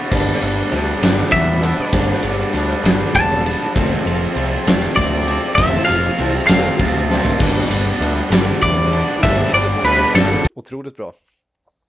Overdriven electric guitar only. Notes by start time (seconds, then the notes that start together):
Already playing: D4 A4
0.11 G3 B3 D4 B4
0.42 B3 D4 B4
0.73 G3 B3 D4 B4
1.02 B3 D4 B4
1.31 G3 B3 D4 B4
1.62 B3 D4 B4
1.93 G3 B3 D4 B4
2.23 B3 D4 B4
2.54 G3 B3 D4 B4
2.84 B3 D4 B4
3.14 G3 B3 D4 B4
3.44 B3 D4 B4
3.74 F3 A3 C4 F4 A4
4.06 C4 F4 A4
4.34 A3 C4 F4 A4
4.66 C4 F4 A4
4.97 A3 C4 F4 A4
5.27 C4 F4 A4
5.56 F3 A3 C4 F4 A4
5.87 C4 F4 A4
6.18 A3 C4 F4 A4
6.48 C4 F4 A4
6.78 A3 C4 F4 A4
7.09 C4 F4 A4
7.38 G3 B3 D4 B4
7.70 B3 D4 B4
7.99 G3 B3 D4 B4
8.30 B3 D4 B4
8.62 G3 B3 D4 B4
8.91 B3 D4 B4
9.22 G3 B3 D4 B4
9.51 B3 D4 B4
9.83 G3 B3 D4 B4
10.14 B3 D4 B4
10.43 G3 B3 D4